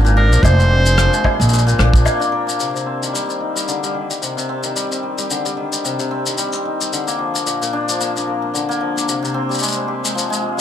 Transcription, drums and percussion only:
0.06 shaker
0.33 shaker
0.43 kick, low woodblock, shaker
0.60 shaker
0.86 shaker
0.98 cross-stick, shaker
1.14 shaker
1.24 kick, low woodblock
1.41 shaker
1.49 shaker
1.53 shaker
1.58 shaker
1.68 shaker
1.79 cross-stick
1.94 kick, shaker
2.06 low woodblock, shaker
2.22 shaker
2.49 shaker
2.60 shaker
2.76 shaker
3.03 shaker
3.15 shaker
3.30 shaker
3.57 shaker
3.68 shaker
3.84 shaker
4.11 shaker
4.23 shaker
4.38 shaker
4.63 shaker
4.76 shaker
4.92 shaker
5.18 shaker
5.31 shaker
5.46 shaker
5.73 shaker
5.85 shaker
5.99 shaker
6.26 shaker
6.38 shaker
6.53 shaker
6.81 shaker
6.93 shaker
7.08 shaker
7.35 shaker
7.47 shaker
7.62 shaker
7.89 shaker
8.01 shaker
8.17 shaker
8.55 shaker
8.71 shaker
8.98 shaker
9.09 shaker
9.25 shaker
9.51 shaker
9.54 shaker
9.59 shaker
9.63 shaker
9.68 shaker
9.72 shaker
10.05 shaker
10.18 shaker
10.33 shaker

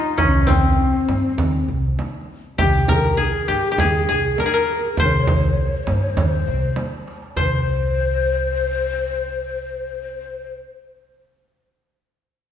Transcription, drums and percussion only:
0.18 frame drum, darbuka dum
0.48 frame drum, darbuka dum
0.81 darbuka ka
0.95 darbuka ka
1.09 frame drum
1.25 darbuka ka
1.38 frame drum, darbuka dum
1.70 darbuka ka
1.99 darbuka tek, frame drum
2.15 darbuka ka
2.29 darbuka ka
2.45 darbuka ka
2.59 frame drum, darbuka dum
2.88 frame drum, darbuka dum
3.20 darbuka ka
3.34 darbuka ka
3.50 darbuka tek
3.65 darbuka ka
3.78 frame drum, darbuka dum
4.38 darbuka tek, frame drum
4.55 darbuka ka
4.70 darbuka ka
4.84 darbuka ka
4.97 frame drum, darbuka dum
5.27 frame drum, darbuka dum
5.59 darbuka ka
5.73 darbuka ka
5.87 darbuka tek, frame drum
6.04 darbuka ka
6.17 frame drum, darbuka dum
6.34 darbuka ka
6.49 darbuka ka
6.76 darbuka tek, frame drum
6.94 darbuka ka
7.07 darbuka tek
7.22 darbuka ka
7.36 frame drum, darbuka dum

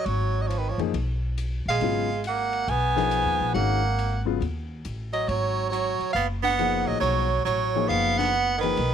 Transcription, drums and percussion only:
0.06 ride
0.50 hi-hat pedal, ride
0.79 ride
0.94 ride
1.38 hi-hat pedal, ride
1.81 ride
2.24 hi-hat pedal, ride
2.53 ride
2.68 ride
2.97 snare
3.11 hi-hat pedal, ride
3.55 ride
3.99 hi-hat pedal, ride
4.42 ride
4.85 hi-hat pedal, ride
5.13 ride
5.29 ride
5.73 hi-hat pedal, ride
6.01 ride
6.16 ride
6.44 snare
6.59 hi-hat pedal, ride
7.03 ride
7.46 hi-hat pedal, ride
7.90 ride
8.19 snare, ride
8.33 hi-hat pedal
8.63 ride
8.77 ride

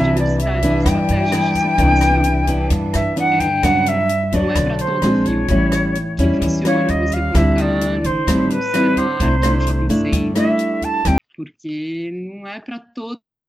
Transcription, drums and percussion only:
0.16 closed hi-hat
0.39 closed hi-hat
0.62 kick, closed hi-hat
0.86 kick, cross-stick, closed hi-hat
1.09 closed hi-hat
1.32 cross-stick, closed hi-hat
1.55 kick, closed hi-hat
1.78 kick, closed hi-hat
2.01 cross-stick, closed hi-hat
2.24 closed hi-hat
2.47 kick, closed hi-hat
2.70 kick, closed hi-hat
2.94 cross-stick, closed hi-hat
3.17 closed hi-hat
3.40 kick, closed hi-hat
3.63 kick, cross-stick, closed hi-hat
3.86 closed hi-hat
4.09 closed hi-hat
4.32 kick, closed hi-hat
4.55 kick, cross-stick, closed hi-hat
4.79 closed hi-hat
5.02 cross-stick, closed hi-hat
5.25 kick, closed hi-hat
5.48 kick, closed hi-hat
5.72 cross-stick, closed hi-hat
5.95 closed hi-hat
6.18 kick, closed hi-hat
6.42 kick, closed hi-hat
6.65 cross-stick, closed hi-hat
6.88 closed hi-hat
7.11 kick, closed hi-hat
7.35 kick, cross-stick, closed hi-hat
7.58 closed hi-hat
7.81 closed hi-hat
8.04 kick, closed hi-hat
8.27 kick, cross-stick, closed hi-hat
8.50 closed hi-hat
8.74 cross-stick, closed hi-hat
8.97 kick, closed hi-hat
9.20 kick, closed hi-hat
9.43 cross-stick, closed hi-hat
9.67 closed hi-hat
9.89 kick, closed hi-hat
10.13 kick, closed hi-hat
10.35 cross-stick, closed hi-hat
10.59 closed hi-hat
10.82 kick, closed hi-hat
11.05 kick, cross-stick, closed hi-hat

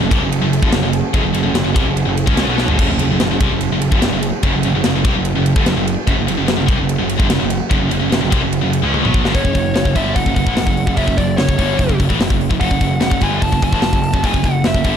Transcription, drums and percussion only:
0.11 kick, ride
0.32 ride
0.53 ride
0.63 kick
0.72 snare, ride
0.93 ride
1.14 kick, ride
1.34 ride
1.55 snare, ride
1.76 kick, ride
1.97 ride
2.17 ride
2.27 kick
2.37 snare, ride
2.58 snare
2.68 floor tom
2.79 kick, crash
2.99 ride
3.20 snare, ride
3.40 kick, ride
3.61 ride
3.82 ride
3.92 kick
4.02 snare, ride
4.23 ride
4.43 kick, ride
4.63 ride
4.84 snare, ride
5.05 kick, ride
5.25 ride
5.46 ride
5.56 kick
5.66 snare, ride
5.87 ride
6.07 kick, ride
6.28 ride
6.48 snare, ride
6.69 kick, ride
6.89 ride
7.09 ride
7.20 kick
7.30 snare, ride
7.50 ride
7.71 kick, ride
7.91 ride
8.12 snare, ride
8.32 kick, ride
8.53 ride
8.73 ride
8.94 high tom
9.05 mid tom
9.14 kick
9.25 snare
9.35 kick, open hi-hat
9.45 kick
9.55 kick, open hi-hat
9.76 snare, open hi-hat
9.85 kick
9.96 kick, open hi-hat
10.16 kick, open hi-hat
10.26 kick
10.36 kick, open hi-hat
10.47 kick
10.57 snare, open hi-hat
10.67 kick
10.77 open hi-hat
10.87 kick
10.97 kick, open hi-hat
11.08 kick
11.18 kick, open hi-hat
11.38 snare, open hi-hat
11.49 kick
11.59 kick, open hi-hat
11.79 kick, open hi-hat
11.89 kick
12.00 kick, open hi-hat
12.10 kick
12.21 snare, open hi-hat
12.30 kick
12.41 open hi-hat
12.51 kick
12.61 kick, open hi-hat
12.71 kick
12.81 kick, open hi-hat
13.01 snare, open hi-hat
13.11 kick
13.21 kick, open hi-hat
13.42 kick, open hi-hat
13.52 kick
13.62 kick, open hi-hat
13.73 kick
13.82 snare, open hi-hat
13.93 kick
14.04 open hi-hat
14.14 kick
14.24 kick, open hi-hat
14.34 kick
14.44 kick, open hi-hat
14.64 snare, open hi-hat
14.74 kick
14.84 kick, open hi-hat

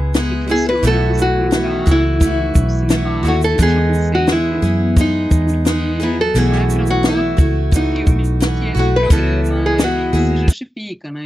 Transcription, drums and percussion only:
0.14 snare, shaker
0.49 shaker
0.83 shaker
1.18 shaker
1.52 snare, shaker
1.86 kick, shaker
2.21 kick, shaker
2.55 kick, shaker
2.90 snare, shaker
3.25 shaker
3.42 shaker
3.59 kick, shaker
3.94 shaker
4.28 snare, shaker
4.63 shaker
4.97 kick, shaker
5.31 kick, shaker
5.48 shaker
5.66 snare, shaker
6.00 shaker
6.35 shaker
6.52 snare
6.70 shaker
6.86 shaker
7.04 snare, shaker
7.38 kick, shaker
7.72 kick, shaker
8.07 kick, shaker
8.24 shaker
8.42 snare, shaker
8.77 shaker
9.10 kick, shaker
9.45 shaker
9.79 snare, shaker
10.14 shaker
10.48 kick, shaker

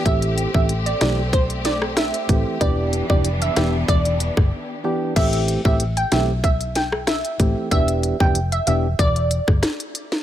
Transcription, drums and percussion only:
0.06 kick, closed hi-hat
0.22 closed hi-hat
0.38 closed hi-hat
0.54 kick
0.69 closed hi-hat
0.86 closed hi-hat
1.01 cross-stick, snare, closed hi-hat
1.33 kick, closed hi-hat
1.50 closed hi-hat
1.65 snare, closed hi-hat
1.82 cross-stick
1.97 cross-stick, snare, closed hi-hat
2.14 closed hi-hat
2.29 kick, closed hi-hat
2.61 kick, closed hi-hat
2.93 closed hi-hat
3.10 kick
3.25 closed hi-hat
3.42 closed hi-hat
3.56 cross-stick, snare, closed hi-hat
3.88 kick, closed hi-hat
4.05 closed hi-hat
4.20 closed hi-hat
4.37 kick, cross-stick
5.16 kick, closed hi-hat, crash
5.33 closed hi-hat
5.48 closed hi-hat
5.65 kick
5.80 closed hi-hat
5.97 closed hi-hat
6.12 cross-stick, snare, closed hi-hat
6.44 kick, closed hi-hat
6.61 closed hi-hat
6.75 snare, closed hi-hat
6.92 cross-stick
7.07 cross-stick, snare, closed hi-hat
7.25 closed hi-hat
7.40 kick, closed hi-hat
7.72 kick, closed hi-hat
7.88 closed hi-hat
8.03 closed hi-hat
8.20 kick
8.35 closed hi-hat
8.52 closed hi-hat
8.67 closed hi-hat
8.99 kick, closed hi-hat
9.16 closed hi-hat
9.31 closed hi-hat
9.48 kick, cross-stick
9.63 cross-stick, snare, closed hi-hat
9.80 closed hi-hat
9.95 closed hi-hat
10.12 snare

